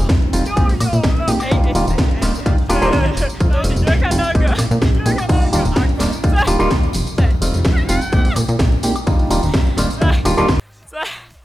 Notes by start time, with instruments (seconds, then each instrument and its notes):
Already playing: reed electric piano G3 A3 C4 D#4 F4
0.09 analog synth bass F2, kick, snare, closed hi-hat, tambourine
0.22 closed hi-hat
0.33 analog synth bass F1, reed electric piano G3 A3 C4 D#4 F4, open hi-hat, tambourine
0.46 closed hi-hat, tambourine
0.56 analog synth bass A#1, reed electric piano G#3 A#3 C4 D#4 G4, kick, closed hi-hat, tambourine
0.69 open hi-hat
0.80 analog synth bass A#2, open hi-hat, tambourine, high woodblock
0.93 analog synth bass A#2, closed hi-hat, tambourine
1.04 analog synth bass A#1, kick, snare, closed hi-hat, tambourine
1.17 closed hi-hat
1.27 analog synth bass A#2, reed electric piano G#3 A#3 C4 D#4 G4, open hi-hat, tambourine
1.40 closed hi-hat, tambourine, high woodblock
1.51 analog synth bass D#2, reed electric piano G3 A#3 D4 D#4 F4, kick, closed hi-hat, tambourine
1.64 closed hi-hat
1.75 analog synth bass D#1, reed electric piano G3 A#3 D4 D#4 F4, open hi-hat, tambourine
1.87 analog synth bass D#1, closed hi-hat, tambourine
1.98 analog synth bass D#2, kick, snare, closed hi-hat, tambourine
2.11 closed hi-hat
2.22 analog synth bass D#1, reed electric piano G3 A#3 D4 D#4 F4, snare, open hi-hat, tambourine
2.35 closed hi-hat, tambourine
2.46 analog synth bass D#2, reed electric piano G3 A#3 D4 D#4 F4, kick, closed hi-hat, tambourine
2.58 closed hi-hat
2.69 analog synth bass D#1, reed electric piano G3 A#3 D4 D#4 F4, open hi-hat, tambourine, high woodblock
2.82 analog synth bass D#1, reed electric piano G3 A#3 D4 D#4 F4, closed hi-hat, tambourine
2.93 analog synth bass D#2, kick, snare, closed hi-hat, tambourine
3.06 closed hi-hat
3.16 analog synth bass F1, open hi-hat, tambourine
3.29 closed hi-hat, tambourine
3.40 analog synth bass F2, reed electric piano G3 A3 C4 D#4 F4, kick, closed hi-hat, tambourine
3.53 closed hi-hat
3.64 analog synth bass F1, reed electric piano G3 A3 C4 D#4 F4, open hi-hat, tambourine
3.76 analog synth bass F1, closed hi-hat, tambourine
3.87 analog synth bass F2, kick, snare, closed hi-hat, tambourine
4.00 closed hi-hat
4.11 analog synth bass F1, reed electric piano G3 A3 C4 D#4 F4, open hi-hat, tambourine
4.24 closed hi-hat, tambourine
4.35 analog synth bass A#1, reed electric piano G#3 A#3 C4 D#4 G4, kick, closed hi-hat, tambourine
4.47 open hi-hat
4.58 analog synth bass A#2, snare, open hi-hat, tambourine, high woodblock
4.71 analog synth bass A#2, closed hi-hat, tambourine
4.82 analog synth bass A#1, kick, snare, closed hi-hat, tambourine
4.95 closed hi-hat
5.06 analog synth bass A#2, reed electric piano G#3 A#3 C4 D#4 G4, open hi-hat, tambourine
5.18 closed hi-hat, tambourine, high woodblock
5.29 analog synth bass D#2, reed electric piano G3 A#3 D4 D#4 F4, kick, closed hi-hat, tambourine, crash
5.41 closed hi-hat, tambourine
5.52 analog synth bass D#1, reed electric piano G3 A#3 D4 D#4 F4, open hi-hat, tambourine
5.65 analog synth bass D#1, closed hi-hat, tambourine
5.76 analog synth bass D#2, kick, snare, closed hi-hat, tambourine
5.89 closed hi-hat, tambourine
6.00 analog synth bass D#1, reed electric piano G3 A#3 D4 D#4 F4, snare, open hi-hat, tambourine
6.13 closed hi-hat, tambourine
6.23 analog synth bass D#2, reed electric piano G3 A#3 D4 D#4 F4, kick, closed hi-hat, tambourine
6.36 closed hi-hat, tambourine
6.47 analog synth bass D#1, reed electric piano G3 A#3 D4 D#4 F4, open hi-hat, tambourine, high woodblock
6.59 analog synth bass D#1, reed electric piano G3 A#3 D4 D#4 F4, closed hi-hat, tambourine
6.70 analog synth bass D#2, kick, snare, closed hi-hat, tambourine
6.83 closed hi-hat, tambourine
6.93 analog synth bass F1, open hi-hat, tambourine
6.95 tambourine
7.07 closed hi-hat, tambourine
7.18 analog synth bass F2, reed electric piano G3 A3 C4 D#4 F4, kick, closed hi-hat, tambourine
7.30 closed hi-hat, tambourine
7.41 analog synth bass F1, reed electric piano G3 A3 C4 D#4 F4, open hi-hat, tambourine
7.53 analog synth bass F1, closed hi-hat, tambourine
7.64 analog synth bass F2, kick, snare, closed hi-hat, tambourine
7.77 closed hi-hat, tambourine
7.89 analog synth bass F1, reed electric piano G3 A3 C4 D#4 F4, open hi-hat, tambourine
8.01 closed hi-hat, tambourine
8.12 analog synth bass A#1, reed electric piano G#3 A#3 C4 D#4 G4, kick, closed hi-hat, tambourine
8.25 open hi-hat, tambourine
8.36 analog synth bass A#2, open hi-hat, tambourine, high woodblock
8.48 analog synth bass A#2, closed hi-hat, tambourine
8.59 analog synth bass A#1, kick, snare, closed hi-hat, tambourine
8.72 closed hi-hat, tambourine
8.83 analog synth bass A#2, reed electric piano G#3 A#3 C4 D#4 G4, open hi-hat, tambourine
8.96 closed hi-hat, tambourine, high woodblock
9.06 analog synth bass D#2, reed electric piano G3 A#3 D4 D#4 F4, kick, closed hi-hat, tambourine
9.19 closed hi-hat, tambourine
9.30 analog synth bass D#1, reed electric piano G3 A#3 D4 D#4 F4, open hi-hat, tambourine
9.43 analog synth bass D#1, closed hi-hat, tambourine
9.54 analog synth bass D#2, kick, snare, closed hi-hat, tambourine
9.67 closed hi-hat, tambourine
9.77 analog synth bass D#1, reed electric piano G3 A#3 D4 D#4 F4, snare, open hi-hat, tambourine
9.90 closed hi-hat, tambourine
10.01 analog synth bass D#2, reed electric piano G3 A#3 D4 D#4 F4, kick, closed hi-hat, tambourine
10.14 closed hi-hat, tambourine
10.25 analog synth bass D#1, reed electric piano G3 A#3 D4 D#4 F4, open hi-hat, tambourine, high woodblock
10.37 analog synth bass D#1, reed electric piano G3 A#3 D4 D#4 F4, closed hi-hat, tambourine
10.48 analog synth bass D#2, kick, snare, closed hi-hat, tambourine